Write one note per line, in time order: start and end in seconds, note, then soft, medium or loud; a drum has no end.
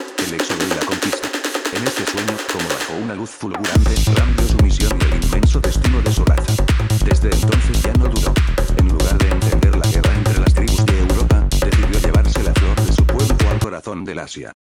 0.08 closed hi-hat soft
0.19 snare medium
0.19 open hi-hat loud
0.29 closed hi-hat medium
0.40 kick loud
0.40 snare medium
0.40 closed hi-hat medium
0.40 high bongo soft
0.50 snare medium
0.50 closed hi-hat soft
0.61 snare medium
0.61 open hi-hat loud
0.71 snare medium
0.71 closed hi-hat medium
0.71 high bongo soft
0.82 kick loud
0.82 snare medium
0.82 closed hi-hat medium
0.92 snare medium
1.03 snare loud
1.03 open hi-hat loud
1.13 snare medium
1.13 closed hi-hat medium
1.13 high bongo medium
1.24 kick loud
1.24 snare loud
1.24 closed hi-hat medium
1.34 snare medium
1.45 snare loud
1.45 open hi-hat loud
1.55 snare medium
1.55 closed hi-hat medium
1.55 high bongo soft
1.66 kick loud
1.66 snare loud
1.66 closed hi-hat medium
1.76 snare medium
1.76 closed hi-hat soft
1.87 snare loud
1.87 open hi-hat loud
1.87 high bongo soft
1.97 snare medium
1.97 closed hi-hat medium
2.07 kick loud
2.07 snare loud
2.07 closed hi-hat medium
2.18 snare medium
2.18 closed hi-hat soft
2.28 snare loud
2.28 open hi-hat loud
2.28 high bongo medium
2.39 snare medium
2.39 closed hi-hat medium
2.49 kick loud
2.49 snare loud
2.49 closed hi-hat medium
2.60 snare medium
2.60 open hi-hat medium
2.70 snare loud
2.70 open hi-hat loud
2.70 high bongo soft
2.81 snare loud
2.81 closed hi-hat medium
3.54 high tom medium
3.65 snare medium
3.75 kick loud
3.75 closed hi-hat medium
3.75 crash loud
3.86 3.93 A1 medium
3.86 closed hi-hat soft
3.86 high bongo soft
3.96 4.03 A1 loud
3.96 open hi-hat loud
4.07 4.14 A2 loud
4.07 closed hi-hat medium
4.17 kick loud
4.17 clap loud
4.17 closed hi-hat medium
4.17 high bongo medium
4.28 4.35 A1 medium
4.38 4.45 A1 loud
4.38 open hi-hat loud
4.38 high bongo soft
4.49 4.56 A#1 medium
4.49 closed hi-hat medium
4.59 kick loud
4.59 closed hi-hat medium
4.59 high bongo soft
4.70 4.77 G1 medium
4.80 4.87 G1 loud
4.80 open hi-hat loud
4.91 4.98 G1 medium
4.91 high bongo medium
5.01 kick loud
5.01 clap loud
5.01 closed hi-hat medium
5.12 5.19 E1 medium
5.12 closed hi-hat soft
5.12 high bongo soft
5.22 5.29 E1 loud
5.22 open hi-hat loud
5.33 5.40 E1 loud
5.33 closed hi-hat medium
5.33 high bongo soft
5.43 kick loud
5.43 closed hi-hat medium
5.54 5.61 A1 medium
5.54 closed hi-hat soft
5.64 5.71 A1 loud
5.64 open hi-hat loud
5.64 high bongo medium
5.75 5.82 A1 medium
5.75 closed hi-hat medium
5.85 kick loud
5.85 clap loud
5.85 closed hi-hat medium
5.85 high bongo soft
5.96 6.03 A1 medium
6.06 6.13 A2 loud
6.06 open hi-hat loud
6.06 high bongo soft
6.17 6.24 A1 loud
6.17 closed hi-hat medium
6.27 kick loud
6.27 closed hi-hat medium
6.38 6.45 A1 medium
6.38 high bongo medium
6.48 6.55 A2 loud
6.48 open hi-hat loud
6.59 6.66 G1 medium
6.59 closed hi-hat medium
6.59 high bongo soft
6.69 kick loud
6.69 clap loud
6.69 closed hi-hat medium
6.80 6.87 A2 medium
6.80 closed hi-hat soft
6.80 high bongo soft
6.90 6.97 A2 loud
6.90 open hi-hat loud
7.00 7.08 G1 medium
7.00 closed hi-hat medium
7.11 kick loud
7.11 closed hi-hat medium
7.11 high bongo medium
7.21 7.28 A1 medium
7.21 closed hi-hat soft
7.32 7.39 A1 loud
7.32 open hi-hat loud
7.32 high bongo soft
7.42 7.49 A2 loud
7.42 closed hi-hat medium
7.53 kick loud
7.53 clap loud
7.53 closed hi-hat medium
7.53 high bongo soft
7.63 7.70 A1 medium
7.74 7.81 A1 loud
7.74 open hi-hat loud
7.84 7.91 A#1 medium
7.84 high bongo medium
7.95 kick loud
7.95 closed hi-hat medium
8.05 8.12 G1 medium
8.05 high bongo soft
8.16 8.23 G1 loud
8.16 open hi-hat loud
8.26 8.33 G1 medium
8.26 closed hi-hat medium
8.26 high bongo soft
8.37 kick loud
8.37 clap loud
8.37 closed hi-hat medium
8.47 8.54 E1 medium
8.47 closed hi-hat soft
8.58 8.65 E1 loud
8.58 open hi-hat loud
8.58 high bongo medium
8.68 8.75 E1 loud
8.68 closed hi-hat medium
8.79 kick loud
8.79 closed hi-hat medium
8.79 high bongo soft
8.89 8.96 A1 medium
8.89 closed hi-hat soft
9.00 9.07 A1 loud
9.00 open hi-hat loud
9.00 high bongo soft
9.10 9.17 A1 medium
9.10 closed hi-hat medium
9.21 kick loud
9.21 clap loud
9.21 closed hi-hat medium
9.31 9.38 A1 medium
9.31 high bongo medium
9.42 9.49 A2 loud
9.42 open hi-hat loud
9.52 9.59 A1 loud
9.52 closed hi-hat soft
9.52 high bongo soft
9.63 kick loud
9.63 closed hi-hat medium
9.73 9.80 A1 medium
9.73 closed hi-hat soft
9.73 high bongo soft
9.84 9.91 A2 loud
9.84 open hi-hat loud
9.94 10.01 G1 medium
9.94 closed hi-hat medium
10.05 kick loud
10.05 clap loud
10.05 closed hi-hat medium
10.05 high bongo medium
10.15 10.22 A2 medium
10.15 closed hi-hat soft
10.26 10.33 A2 loud
10.26 open hi-hat loud
10.26 high bongo soft
10.36 10.43 G1 loud
10.36 closed hi-hat soft
10.47 kick loud
10.47 closed hi-hat medium
10.57 10.64 A1 medium
10.57 closed hi-hat soft
10.57 high bongo soft
10.68 10.75 A1 loud
10.68 open hi-hat loud
10.78 10.85 A2 medium
10.78 closed hi-hat medium
10.89 kick loud
10.89 clap loud
10.89 closed hi-hat medium
10.89 high bongo medium
10.99 11.06 A1 medium
11.10 11.17 A1 loud
11.10 open hi-hat loud
11.10 high bongo soft
11.20 11.27 A#1 loud
11.20 closed hi-hat medium
11.31 kick loud
11.31 closed hi-hat medium
11.31 high bongo soft
11.41 11.48 G1 medium
11.52 11.59 G1 loud
11.52 open hi-hat loud
11.62 11.69 G1 medium
11.62 high bongo medium
11.73 kick loud
11.73 clap loud
11.73 closed hi-hat medium
11.83 11.90 E1 medium
11.83 closed hi-hat soft
11.83 high bongo soft
11.93 12.00 E1 loud
11.93 open hi-hat loud
12.04 12.11 E1 medium
12.04 closed hi-hat medium
12.04 high bongo soft
12.14 kick loud
12.14 closed hi-hat medium
12.25 12.32 A1 medium
12.25 closed hi-hat soft
12.35 12.42 A1 loud
12.35 open hi-hat loud
12.35 high bongo medium
12.46 12.53 A1 loud
12.46 closed hi-hat medium
12.56 kick loud
12.56 clap loud
12.56 closed hi-hat medium
12.56 high bongo soft
12.67 12.74 A1 medium
12.77 12.84 A2 loud
12.77 open hi-hat loud
12.77 high bongo soft
12.88 12.95 A1 medium
12.88 closed hi-hat medium
12.98 kick loud
12.98 closed hi-hat medium
13.09 13.16 A1 medium
13.09 high bongo medium
13.19 13.26 A2 loud
13.19 open hi-hat loud
13.30 13.37 G1 medium
13.30 closed hi-hat medium
13.30 high bongo soft
13.40 kick loud
13.40 clap loud
13.40 closed hi-hat medium
13.51 13.58 A2 medium
13.51 closed hi-hat soft
13.51 high bongo soft